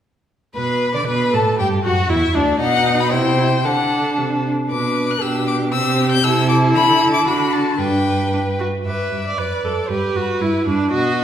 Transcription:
0.55 B2 B4 B5
0.94 D3 D5 D6
1.07 B2 B4 B5
1.33 A2 A4 A5
1.58 G2 G4 G5
1.84 F#2 F#4 F#5
2.09 E2 E4 E5
2.35 D2 D4 D5
2.59 B2 D#4 D#5 F#5
3.00 B5
3.11 C3 E4 C5 G5
3.38 E4
3.64 D3 D4 A4 F#5
4.18 C3
4.69 B2 D4 B4 D6
5.11 F#6
5.21 B2 D4 G4 E6
5.48 D6
5.72 C3 C4 G4 E6
6.12 G6
6.24 C3 E4 A4 E6
6.49 D6
6.74 D3 B5
7.14 D6
7.26 D3 D4 F#4 B5
7.53 A5
7.79 G2 D4 B4 G5
8.33 D4
8.60 F#4
8.86 G2 B4 E5 D6
9.12 G2 D6
9.27 D5
9.37 F#2 B4 D5 D6
9.64 F#2 A4 D6
9.89 G2 G4 B4 B5
10.15 G2 F#4 B5
10.40 G2 E4 B5
10.66 G2 D4 B5
10.91 B2 F#4 D#5 D#6

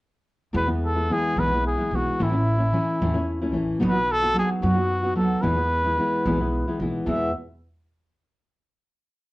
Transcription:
0.53 E2 B2 E3 G#3 B3 E4 B4
0.67 E3 G#3 B3 E4
0.86 A4
0.95 E3 G#3 B3 E4
1.10 E3 G#3 B3 E4 G#4
1.36 B1 E2 B2 E3 G#3 B3 E4 B4
1.54 E3 G#3 B3 E4
1.67 G#4
1.78 E3 G#3 B3 E4
1.91 B1 E3 G#3 B3 E4
1.95 F#4
2.19 A1 A2 E3 A3 C#4 E4
2.30 A3 C#4 E4
2.58 A3 C#4 E4
2.72 E3 A3 C#4 E4
3.01 E2 A2 E3 A3 C#4 E4
3.14 A3 C#4 E4
3.42 A3 C#4 E4
3.52 A1 E3 A3 C#4 E4
3.80 B1 B2 F#3 B3 D#4 F#4
3.85 B4
3.93 B3 D#4 F#4
4.12 A4
4.22 B3 D#4 F#4
4.34 F#3 B3 D#4 F#4
4.39 G#4
4.62 F#2 B2 F#3 B3 D#4 F#4
4.75 B3 D#4 F#4
5.03 B3 D#4 F#4
5.15 D#2 F#3 B3 D#4 F#4 A4
5.42 E2 B2 E3 G#3 B3 E4 B4
5.56 E3 G#3 B3 E4
5.84 E3 G#3 B3 E4
5.97 E3 G#3 B3 E4
6.25 B1 E2 B2 E3 G#3 B3 E4
6.40 E3 G#3 B3 E4
6.68 E3 G#3 B3 E4
6.80 B1 E3 G#3 B3 E4
7.06 E2 B2 E3 G#3 B3 E4 E5

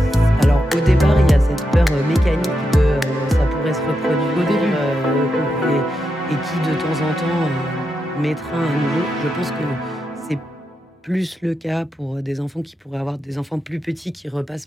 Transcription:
Already playing: C3 A3 C4 E4 A4 B4
0.14 A1, closed hi-hat
0.42 C4 E4 A4 B4, kick, closed hi-hat
0.71 C4 E4 A4 B4, finger snap, closed hi-hat
0.87 C2
1.00 D2 G3 D4 G4 A4 C5, closed hi-hat
1.16 C#2
1.29 kick, closed hi-hat
1.58 closed hi-hat
1.73 D4 G4 A4 C5, kick
1.87 finger snap, closed hi-hat
2.15 D4 G4 A4 C5, kick, closed hi-hat
2.44 closed hi-hat
2.73 D4 G4 A4 C5, kick, closed hi-hat
3.02 D4 G4 A4 C5, finger snap, closed hi-hat
3.31 C4 E4 A4 B4, kick, closed hi-hat
4.04 C4 E4 A4 B4
4.46 C4 E4 A4 C5
5.04 C4 E4 A4 B4
5.33 C4 E4 A4 B4
5.62 E3 F#3 B3 E4 F#4 B4
8.21 C3 A3 B3 E4

